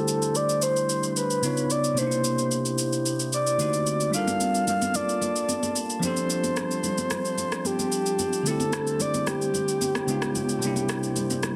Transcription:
Already playing: tine electric piano D3 A3 E4 G4 C5, glass harmonica G3 D4 E4 C5, soft synth lead A4
0.08 shaker
0.22 shaker
0.35 soft synth lead D5, shaker
0.49 shaker
0.62 soft synth lead C5, shaker
0.76 shaker
0.89 shaker
1.03 shaker
1.17 soft synth lead B4, shaker
1.30 shaker
1.42 tine electric piano C#3 B3 D#4 F4 C#5, glass harmonica B3 D#4 F4 C#5, shaker
1.57 shaker
1.70 soft synth lead D5, shaker
1.84 shaker
1.94 tine electric piano C3 A#3, glass harmonica A#3 E4 G4 C5, soft synth lead C5, shaker
1.98 tine electric piano D4 D#4 C5
2.07 tine electric piano E4
2.12 shaker
2.24 shaker
2.38 shaker
2.51 shaker
2.65 shaker
2.78 shaker
2.93 shaker
3.06 shaker
3.20 shaker
3.33 soft synth lead D5, shaker
3.47 shaker
3.58 tine electric piano D3 A3 D#4 F#4 C5, glass harmonica C4 D#4 F#4 D5, shaker
3.73 shaker
3.87 shaker
4.00 shaker
4.10 tine electric piano G3 D4 F4, glass harmonica G3 A#3 F4 A5, shaker
4.14 tine electric piano A4 A#4, soft synth lead F5
4.27 high conga, shaker
4.40 high conga, shaker
4.55 shaker
4.67 soft synth lead F5, low conga, shaker
4.82 high conga, shaker
4.95 soft synth lead D5, low conga, shaker
5.09 shaker
5.21 low conga, shaker
5.36 shaker
5.49 high conga, shaker
5.63 high conga, shaker
5.76 shaker
5.90 shaker
6.00 tine electric piano F3 C4 D4, glass harmonica D4, high conga, low conga, shaker
6.04 tine electric piano G4 A4, soft synth lead C5
6.17 shaker
6.30 soft synth lead C5, shaker
6.44 high conga, shaker
6.57 cross-stick, high conga, shaker
6.71 shaker
6.84 low conga, shaker
6.98 high conga, shaker
7.11 cross-stick, low conga, shaker
7.25 shaker
7.38 low conga, shaker
7.52 cross-stick, shaker
7.65 soft synth lead G4, high conga, shaker
7.79 high conga, shaker
7.92 shaker
8.06 shaker
8.19 high conga, low conga, shaker
8.33 shaker
8.43 tine electric piano D3 A3 C4, glass harmonica E4 C5, shaker
8.47 tine electric piano E4 G4, soft synth lead A4
8.60 high conga, shaker
8.73 cross-stick, high conga, shaker
8.87 shaker
9.00 soft synth lead D5, low conga, shaker
9.14 high conga, shaker
9.27 soft synth lead G4, cross-stick, low conga, shaker
9.42 shaker
9.54 low conga, shaker
9.68 shaker
9.81 high conga, shaker
9.95 cross-stick, high conga, shaker
10.07 tine electric piano C#3 G#3 B3 D#4 F4, glass harmonica B3 D#4 F4 C#5, shaker
10.22 cross-stick, shaker
10.35 high conga, low conga, shaker
10.49 shaker
10.59 tine electric piano C3 G3 A#3, glass harmonica A#3 E4 G4 C5, shaker
10.65 tine electric piano D4 E4
10.76 high conga, shaker
10.89 cross-stick, high conga, shaker
11.03 shaker
11.16 low conga, shaker
11.30 high conga, shaker
11.43 cross-stick, low conga, shaker

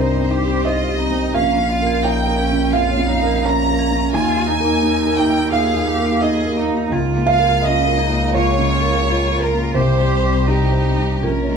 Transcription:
Already playing: double bass C2, felt piano C2 G2 C4 G4 A#4 C5, cello D#4, violin section C5
0.13 marimba D#4
0.20 felt piano C4
0.31 marimba D#4, cello G4
0.42 felt piano G4
0.48 marimba C4
0.65 marimba D#4, cello F4, felt piano C5 D#5, violin section D#5
0.82 marimba C5
0.88 felt piano G4
0.99 marimba C4, cello D#4
1.10 felt piano C4
1.33 double bass A#1, felt piano A#1 F5, cello C#4, marimba A#4, violin section F5
1.52 marimba A#5
1.57 felt piano C#4
1.69 cello F4, marimba F5
1.82 felt piano A#4
1.87 marimba A#4
2.03 cello D#4, felt piano C#5 G5, marimba F5, violin section G5
2.27 felt piano A#4
2.37 cello C#4, marimba A#4
2.51 felt piano C#4, marimba F5
2.73 felt piano F2 F5, cello F4, marimba A#4, violin section F5
2.91 marimba C#5
2.97 felt piano C#4
3.08 cello D#4, marimba C#5
3.22 felt piano A#4
3.27 marimba A#4
3.44 cello C#4, marimba C#5, felt piano C#5 A#5, violin section A#5
3.63 marimba A#5
3.69 felt piano A#4
3.79 marimba A#4
3.92 felt piano C#4
4.12 double bass D#2, felt piano D#2 G#5, marimba D#4, cello F4, violin section G#5
4.30 marimba D#5
4.37 felt piano A#3
4.47 cello D#4, marimba A#4
4.60 felt piano A#4
4.65 marimba D#4
4.82 felt piano D#4, marimba A#4
5.06 felt piano A#4
5.17 marimba D#4, violin section G5, felt piano G5
5.29 felt piano A#3
5.34 marimba A#4
5.50 felt piano A#2 F5, marimba D#4, cello G#4, violin section F5
5.70 marimba G#4
5.76 felt piano A#3
5.88 cello G4, marimba G#4
5.99 felt piano A#4
6.06 marimba D#4
6.21 felt piano D#4 D#5, cello G#4, marimba G#4, violin section D#5
6.40 marimba D#5
6.45 felt piano A#4
6.57 marimba D#4, cello D#4
6.68 felt piano A#3
6.92 double bass C#2, felt piano C#2, cello F4, marimba A#4
7.10 marimba A#5
7.16 felt piano A#3
7.26 felt piano F5, violin section F5
7.39 felt piano A#4
7.45 marimba A#4
7.62 cello C#4, felt piano F4 D#5, violin section D#5, marimba F5
7.86 felt piano A#4
7.97 cello D#4, marimba A#4
8.10 felt piano A#3
8.16 marimba F5
8.34 felt piano C#2 C#5, cello F4, marimba A#4, violin section C#5
8.52 marimba C#5
8.58 felt piano C#3
8.81 felt piano A#4
8.87 marimba A#4
9.04 cello F4, felt piano F4, marimba C#5
9.22 marimba A#5
9.28 felt piano A#4
9.39 felt piano A#4, marimba A#4, violin section A#4
9.52 felt piano A#3
9.74 double bass C2, felt piano C2 C5, marimba C4, cello G4, violin section C5
9.93 marimba C5
10.00 felt piano G3
10.12 marimba G4
10.23 felt piano C5
10.30 marimba C4
10.46 cello D#4, felt piano G4, marimba G4, violin section G4
10.72 felt piano C5
10.85 marimba C4
10.97 felt piano G3
11.04 marimba G4
11.22 double bass A#1, felt piano A#1 A#4, cello C#4, marimba A#4, violin section A#4
11.42 marimba C#5
11.49 felt piano G#3

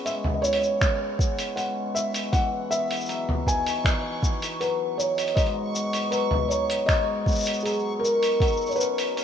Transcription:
Already playing: hammered dulcimer C#3 B3 C#4 E4, synth texture C#6
0.05 hammered dulcimer G#3, felt piano E5, open hi-hat, shaker
0.24 mid tom
0.34 felt piano D#5
0.42 hammered dulcimer E4, felt piano C#5, shaker
0.53 open hi-hat
0.63 shaker
0.80 hammered dulcimer C#3, finger snap, kick, open hi-hat, shaker
1.18 hammered dulcimer B3, kick, shaker
1.39 open hi-hat, shaker
1.56 hammered dulcimer G#3, felt piano F#5, open hi-hat, shaker
1.94 hammered dulcimer E4, felt piano E5, shaker
2.14 open hi-hat, shaker
2.32 hammered dulcimer E3, felt piano F#5, kick, open hi-hat, shaker
2.70 hammered dulcimer B3, felt piano E5, shaker
2.91 open hi-hat, shaker
2.96 shaker
3.00 shaker
3.05 hammered dulcimer F#3, open hi-hat, shaker
3.10 shaker
3.29 mid tom
3.46 hammered dulcimer D#4, felt piano G#5, kick, shaker
3.66 open hi-hat, shaker
3.84 hammered dulcimer E3, finger snap, kick, open hi-hat, shaker
4.22 hammered dulcimer B3, kick, shaker
4.42 open hi-hat, shaker
4.60 hammered dulcimer F#3, felt piano B4, open hi-hat, shaker
4.98 hammered dulcimer D#4, felt piano C#5, shaker
5.18 open hi-hat, shaker
5.28 open hi-hat
5.35 hammered dulcimer G#2, felt piano D#5, kick, open hi-hat, shaker
5.47 open hi-hat
5.74 hammered dulcimer B3, shaker
5.93 open hi-hat, shaker
6.11 hammered dulcimer F#3, felt piano B4, open hi-hat, shaker
6.31 mid tom
6.48 hammered dulcimer D#4, felt piano C#5, shaker
6.70 open hi-hat, shaker
6.86 hammered dulcimer G#2, felt piano D#5, finger snap, kick, open hi-hat, shaker
7.26 hammered dulcimer B3, kick, shaker
7.30 shaker
7.32 shaker
7.35 shaker
7.38 shaker
7.40 shaker
7.43 shaker
7.45 open hi-hat, shaker
7.48 shaker
7.53 shaker
7.60 felt piano G#4, shaker
7.65 hammered dulcimer F#3, open hi-hat, shaker
7.73 shaker
7.79 shaker
7.99 hammered dulcimer D#4, felt piano A#4
8.04 shaker
8.23 open hi-hat, shaker
8.40 hammered dulcimer F#3, kick, open hi-hat, shaker
8.47 shaker
8.52 shaker
8.57 shaker
8.61 shaker
8.66 felt piano C#5, shaker
8.71 shaker
8.76 hammered dulcimer C#4, felt piano B4, shaker
8.80 shaker
8.98 open hi-hat, shaker
9.16 hammered dulcimer C#4, open hi-hat, shaker

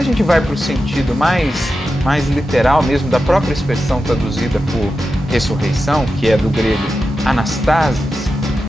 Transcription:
0.00 distorted electric guitar C#3 G#3
0.12 picked electric bass C#2, distorted electric guitar C#3 G#3, kick, open hi-hat
0.29 picked electric bass C#2, distorted electric guitar C#3 G#3, snare
0.36 kick
0.44 picked electric bass C#2, distorted electric guitar C#3 G#3, kick, open hi-hat
0.60 picked electric bass C#2, distorted electric guitar C#3 G#3, snare
0.76 picked electric bass C#2, distorted electric guitar C#3 G#3, kick, open hi-hat
0.91 picked electric bass C#2, distorted electric guitar C#3 G#3, snare
0.99 kick
1.07 picked electric bass C#2, distorted electric guitar C#3 G#3, kick, open hi-hat
1.23 picked electric bass A#1, distorted electric guitar C#3 G#3, snare
1.38 picked electric bass G#1, distorted electric guitar G#2 D#3 G#3, kick, open hi-hat
1.53 picked electric bass A#1, distorted electric guitar A#2 F3 A#3, snare
1.62 kick
1.69 picked electric bass F#1, distorted electric guitar F#2 C#3 F#3, kick, open hi-hat
1.85 picked electric bass F#1, distorted electric guitar F#2 C#3, snare
2.00 picked electric bass F#1, distorted electric guitar F#2 C#3, kick, open hi-hat
2.16 picked electric bass F#1, distorted electric guitar F#2 C#3, snare
2.24 kick
2.32 picked electric bass F#1, distorted electric guitar F#2 C#3, kick, open hi-hat
2.48 picked electric bass F#1, distorted electric guitar F#2 C#3, snare
2.64 picked electric bass F#1, distorted electric guitar F#2 C#3, kick, open hi-hat
2.79 picked electric bass F#1, distorted electric guitar F#2 C#3, snare
2.87 kick
2.95 picked electric bass F#1, distorted electric guitar F#2 C#3, kick, open hi-hat
3.10 picked electric bass F#1, distorted electric guitar F#2 C#3, snare
3.26 picked electric bass F#1, distorted electric guitar F#2 C#3, kick, open hi-hat
3.41 picked electric bass F#1, distorted electric guitar F#2 C#3, snare
3.50 kick
3.57 picked electric bass F#1, distorted electric guitar F#2 C#3, kick, open hi-hat
3.73 picked electric bass F#1, distorted electric guitar F#2 C#3, snare
3.89 picked electric bass F#1, distorted electric guitar F#2 C#3, kick, open hi-hat
4.04 picked electric bass F#1, distorted electric guitar F#2 C#3, snare
4.13 kick
4.20 picked electric bass F#1, distorted electric guitar F#2 C#3, kick, open hi-hat
4.35 picked electric bass F#1, distorted electric guitar F#2 C#3, snare
4.51 picked electric bass F#1, distorted electric guitar F#2 C#3, kick, open hi-hat
4.66 picked electric bass F#1, distorted electric guitar F#2 C#3, snare
4.75 kick
4.82 picked electric bass F#1, distorted electric guitar F#2 C#3, kick, open hi-hat
4.98 picked electric bass F#1, distorted electric guitar F#2 C#3, snare
5.13 picked electric bass F#1, distorted electric guitar F#2 C#3, kick, open hi-hat
5.28 picked electric bass F#1, distorted electric guitar F#2 C#3, snare
5.37 kick
5.44 picked electric bass F#1, distorted electric guitar F#2 C#3, kick, open hi-hat
5.60 picked electric bass F#1, distorted electric guitar F#2 C#3, snare
5.76 picked electric bass F#1, distorted electric guitar F#2 C#3, kick, open hi-hat
5.92 picked electric bass F#1, distorted electric guitar F#2 C#3, snare
6.00 kick
6.07 picked electric bass F#1, distorted electric guitar F#2 C#3, kick, open hi-hat
6.23 picked electric bass F#1, distorted electric guitar F#2 C#3, snare
6.39 picked electric bass F#1, distorted electric guitar F#2 C#3, kick, open hi-hat
6.54 picked electric bass C#2, distorted electric guitar C#3 G#3 C#4, snare
6.63 kick
6.69 picked electric bass C#2, distorted electric guitar C#3 G#3 C#4, kick, open hi-hat
6.86 picked electric bass C#2, distorted electric guitar C#3 G#3, snare
7.01 picked electric bass C#2, distorted electric guitar C#3 G#3, kick, open hi-hat
7.17 picked electric bass C#2, distorted electric guitar C#3 G#3, snare
7.25 kick
7.32 picked electric bass C#2, distorted electric guitar C#3 G#3, kick, open hi-hat
7.48 picked electric bass C#2, distorted electric guitar C#3 G#3, snare
7.64 picked electric bass C#2, distorted electric guitar C#3 G#3, kick, open hi-hat
7.79 picked electric bass C#2, distorted electric guitar C#3 G#3, snare
7.88 kick
7.95 picked electric bass C#2, distorted electric guitar C#3 G#3, kick, open hi-hat
8.11 picked electric bass C#2, distorted electric guitar C#3 G#3, snare
8.26 picked electric bass C#2, distorted electric guitar C#3 G#3, kick, open hi-hat
8.42 picked electric bass C#2, distorted electric guitar C#3 G#3, snare
8.49 kick
8.57 picked electric bass C#2, distorted electric guitar C#3 G#3, kick, open hi-hat

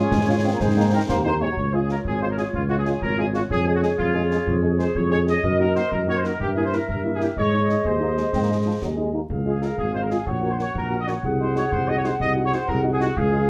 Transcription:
Already playing: trombone section F3 C#4, woodwind section F4 C#5, trumpet section G#4
0.11 tuba G#2, euphonium G#3, concert bass drum, snare
0.28 french horn section G#3 C#4 F4, euphonium C#4
0.43 french horn section G#3 C#4 F4, euphonium C4
0.53 euphonium A#3
0.60 tuba G#2, trombone section D#3 C4, euphonium G#3, woodwind section D#4 C5, concert bass drum, snare
0.76 french horn section G#3 C4 D#4, euphonium A#3
0.92 french horn section G#3 C4 D#4, euphonium C4, trumpet section A#4
1.08 tuba D#2, euphonium A#3, trumpet section C5, concert bass drum, snare
1.25 french horn section G#3 C4 D#4, euphonium A#3, trumpet section C5
1.40 french horn section G#3 C4 D#4, euphonium G#3, trumpet section C#5
1.49 euphonium F#3
1.57 tuba C#2, woodwind section F4 C#5, concert bass drum
1.73 french horn section G#3 C#4 F4, trumpet section G#4
1.89 french horn section G#3 C#4 F4, trumpet section A#4, snare
2.05 tuba G#1, trumpet section G#4, concert bass drum
2.21 french horn section G#3 C#4 F4, trumpet section C5
2.30 trumpet section A#4
2.37 french horn section G#3 C#4 F4, trumpet section G#4, snare
2.53 tuba C#2, trumpet section F4, concert bass drum
2.69 french horn section G#3 C#4 F4, trumpet section F#4
2.78 trumpet section G#4
2.85 french horn section G#3 C#4 F4, trumpet section G#4, snare
3.01 tuba G#1, trumpet section A#4, concert bass drum
3.18 french horn section G#3 C#4 F4, trumpet section G#4
3.33 french horn section G#3 C#4 F4, trumpet section F#4, snare
3.50 tuba F2, trumpet section G#4, woodwind section G#4 C#5, concert bass drum
3.66 french horn section G#3 C#4 G#4, trumpet section G#4
3.74 trumpet section F#4
3.82 french horn section G#3 C#4 G#4, trumpet section G#4, snare
3.98 tuba F2, trumpet section F4, concert bass drum
4.14 french horn section G#3 C#4 G#4
4.31 french horn section G#3 C#4 G#4, snare
4.46 tuba F2, concert bass drum
4.63 french horn section G#3 C#4 G#4
4.78 french horn section G#3 C#4 G#4, trumpet section C5, snare
4.95 tuba F2, trumpet section C#5, concert bass drum
5.11 french horn section G#3 C#4 G#4, trumpet section C#5
5.27 french horn section G#3 C#4 G#4, trumpet section D#5, snare
5.43 tuba F#2, woodwind section A#4 D#5, concert bass drum
5.59 french horn section A#3 D#4 F#4, trumpet section A#4
5.75 french horn section A#3 D#4 F#4, trumpet section C5, snare
5.91 tuba F#2, trumpet section A#4, concert bass drum
6.07 french horn section A#3 D#4 F#4, trumpet section C#5
6.17 trumpet section C5
6.24 french horn section A#3 D#4 F#4, trumpet section A#4, snare
6.40 tuba G2, trumpet section G4, woodwind section E5, concert bass drum
6.56 french horn section A#3 C#4 E4, trumpet section G#4
6.65 trumpet section C5
6.72 french horn section A#3 C#4 E4, trumpet section A#4, snare
6.89 tuba G2, trumpet section A#4, concert bass drum
7.04 french horn section A#3 C#4 E4
7.13 trumpet section G#4
7.20 french horn section A#3 C#4 E4, trumpet section G4, snare
7.37 tuba G#2, woodwind section G#4 D#5, trumpet section C#5, concert bass drum
7.52 french horn section G#3 D#4
7.68 french horn section G#3 D#4, snare
7.85 tuba D#2, euphonium G#3, trumpet section C5, concert bass drum
8.00 french horn section G#3 D#4, euphonium A#3
8.16 french horn section G#3 D#4, euphonium G#3, snare
8.33 tuba G#2, euphonium C4, concert bass drum, snare
8.42 euphonium A#3
8.49 french horn section G#3 D#4, euphonium G#3
8.65 euphonium F3, french horn section G#3 D#4
8.82 tuba D#2, euphonium F#3, concert bass drum, snare
8.90 euphonium G#3
8.97 french horn section G#3 D#4, euphonium G#3
9.13 french horn section G#3 D#4, euphonium A#3
9.30 tuba C#2, woodwind section G#4 F5, concert bass drum
9.45 french horn section G#3 C#4 F4, trumpet section G#4
9.61 french horn section G#3 C#4 F4, trumpet section A#4, snare
9.78 tuba G#1, trumpet section G#4, concert bass drum
9.94 french horn section G#3 C#4 F4, trumpet section C5
10.02 trumpet section A#4
10.10 french horn section G#3 C#4 F4, trumpet section G#4, snare
10.26 tuba A#1, woodwind section F#4 F#5, trumpet section C#5, concert bass drum
10.43 french horn section A#3 C#4 F#4
10.51 trumpet section C5
10.59 french horn section A#3 C#4 F#4, trumpet section C#5, snare
10.75 tuba A#1, trumpet section A#4, concert bass drum
10.90 french horn section A#3 C#4 F#4
11.00 trumpet section D#5
11.07 french horn section A#3 C#4 F#4, trumpet section C#5, snare
11.23 tuba C2, woodwind section G#4 F#5, concert bass drum
11.39 french horn section G#3 D#4 F#4, trumpet section C5
11.56 french horn section G#3 D#4 F#4, trumpet section C#5, snare
11.72 tuba C2, trumpet section C5, concert bass drum
11.88 french horn section G#3 D#4 F#4, trumpet section D#5
11.97 trumpet section C#5
12.04 french horn section G#3 D#4 F#4, trumpet section C5, snare
12.20 tuba C2, trumpet section D#5, concert bass drum
12.36 french horn section G#3 D#4 F#4
12.45 trumpet section C#5
12.52 french horn section G#3 D#4 F#4, trumpet section C5, snare
12.68 tuba C2, trumpet section A#4, concert bass drum
12.84 french horn section G#3 D#4 F#4
12.92 trumpet section G#4
13.00 french horn section G#3 D#4 F#4, trumpet section F#4, snare
13.16 tuba C#2, trumpet section G#4, woodwind section G#4 F5, concert bass drum
13.33 french horn section G#3 C#4 F4

